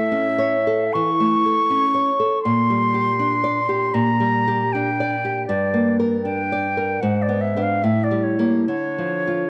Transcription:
0.00 0.89 A2 medium
0.00 0.27 A4 soft
0.00 0.94 E5 loud
0.12 0.55 C#4 medium
0.38 0.82 C#5 medium
0.67 1.09 A4 soft
0.93 1.35 E3 medium
0.93 2.42 C#6 loud
1.20 1.60 A3 medium
1.46 1.85 A4 medium
1.70 2.10 C#4 medium
1.94 2.34 C#5 medium
2.20 2.44 A4 soft
2.43 3.90 A#2 medium
2.43 3.95 C6 loud
2.70 3.09 G3 soft
2.94 3.34 G4 medium
3.19 3.59 D4 medium
3.44 3.84 D5 medium
3.69 4.10 G4 soft
3.94 5.45 A#2 medium
3.94 4.74 A#5 loud
4.20 4.62 G3 soft
4.48 4.89 G4 medium
4.73 5.15 D4 medium
4.73 5.47 G5 medium
5.00 5.40 D5 medium
5.25 5.49 G4 medium
5.47 6.98 G2 medium
5.47 5.96 D5 medium
5.74 6.15 A#3 soft
6.00 6.40 A#4 soft
6.23 6.66 D4 medium
6.23 7.02 G5 medium
6.52 6.93 D5 soft
6.77 7.03 A#4 soft
7.01 7.81 G#2 medium
7.01 7.23 F#5 medium
7.22 7.42 D5 medium
7.29 7.55 B3 soft
7.41 7.64 E5 medium
7.56 7.81 B3 soft
7.56 7.81 D4 soft
7.62 7.84 F5 medium
7.83 8.66 A2 medium
7.83 8.05 E5 medium
8.04 8.25 D5 medium
8.11 8.38 G3 soft
8.23 8.65 C#5 medium
8.39 8.65 G3 soft
8.39 8.65 A#3 soft
8.66 9.49 D3 medium
8.66 9.49 C#5 medium
8.98 9.44 F3 soft
9.27 9.49 F4 soft

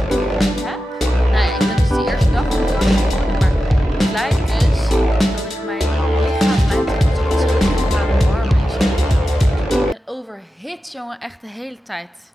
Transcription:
0.00 0.39 G1 loud
0.00 5.58 D4 medium
0.00 0.59 A5 medium
0.11 0.26 B3 medium
0.11 0.26 D4 medium
0.11 0.26 G4 medium
0.11 0.26 B4 medium
0.11 closed hi-hat medium
0.35 3.18 B4 medium
0.41 snare loud
0.41 closed hi-hat loud
0.58 closed hi-hat medium
0.91 3.18 G5 medium
0.91 4.61 B5 medium
1.01 1.45 B1 loud
1.01 closed hi-hat loud
1.47 cross-stick medium
1.61 snare loud
1.61 closed hi-hat medium
1.78 kick loud
1.78 closed hi-hat medium
1.91 2.00 B3 loud
1.91 2.00 D4 medium
1.91 2.00 G4 medium
1.91 2.00 B4 loud
2.07 2.19 E1 loud
2.07 cross-stick medium
2.21 2.79 E1 medium
2.21 kick loud
2.21 closed hi-hat medium
2.38 cross-stick soft
2.51 2.60 B3 medium
2.51 2.60 D4 medium
2.51 2.60 E4 medium
2.51 2.60 A4 loud
2.51 closed hi-hat medium
2.68 closed hi-hat medium
2.81 3.09 A1 loud
2.81 snare medium
2.81 closed hi-hat medium
2.87 snare medium
2.91 9.92 A4 medium
2.91 snare loud
2.98 5.58 E5 medium
2.98 closed hi-hat medium
3.11 3.25 E1 loud
3.11 closed hi-hat medium
3.27 3.39 E1 loud
3.41 3.99 E1 loud
3.41 kick loud
3.41 closed hi-hat medium
3.71 kick loud
4.00 snare loud
4.00 closed hi-hat medium
4.17 closed hi-hat medium
4.31 4.45 A1 loud
4.31 kick medium
4.31 closed hi-hat medium
4.48 4.59 A1 loud
4.48 closed hi-hat medium
4.60 5.19 A1 medium
4.60 7.01 E4 medium
4.60 kick loud
4.60 closed hi-hat medium
4.78 cross-stick soft
4.91 5.06 C4 medium
4.91 5.06 E4 medium
4.91 5.06 G4 medium
4.91 5.06 A4 medium
4.91 closed hi-hat medium
5.20 snare loud
5.20 closed hi-hat medium
5.38 closed hi-hat medium
5.51 closed hi-hat medium
5.70 7.98 G5 medium
5.70 9.41 C6 medium
5.81 6.25 D2 loud
5.81 closed hi-hat medium
6.28 cross-stick soft
6.41 snare loud
6.41 closed hi-hat loud
6.47 snare loud
6.51 snare medium
6.58 kick loud
6.58 snare medium
6.58 closed hi-hat medium
6.61 snare medium
6.67 snare soft
6.71 6.80 C4 loud
6.71 6.80 E4 medium
6.71 6.80 G4 medium
6.71 6.80 A4 loud
6.71 closed hi-hat medium
6.87 6.99 G1 loud
6.87 cross-stick medium
7.01 7.59 D2 loud
7.01 9.92 D4 medium
7.01 kick loud
7.01 closed hi-hat medium
7.18 cross-stick soft
7.31 7.40 C4 medium
7.31 7.40 E4 medium
7.31 7.40 F4 medium
7.31 7.40 A4 loud
7.31 closed hi-hat medium
7.49 closed hi-hat medium
7.61 7.89 F1 loud
7.61 snare loud
7.61 closed hi-hat medium
7.78 closed hi-hat medium
7.91 8.05 D2 medium
7.91 closed hi-hat medium
8.08 8.95 C2 loud
8.08 9.41 F5 medium
8.21 kick loud
8.21 closed hi-hat medium
8.51 kick loud
8.81 snare loud
8.81 closed hi-hat medium
8.98 9.39 D2 loud
8.98 closed hi-hat medium
9.11 kick medium
9.11 closed hi-hat medium
9.27 closed hi-hat medium
9.40 9.92 G1 medium
9.40 kick loud
9.40 closed hi-hat medium
9.52 9.92 B4 medium
9.57 cross-stick soft
9.71 9.86 B3 medium
9.71 9.86 D4 medium
9.71 9.86 G4 medium
9.71 9.86 B4 medium
9.71 closed hi-hat medium

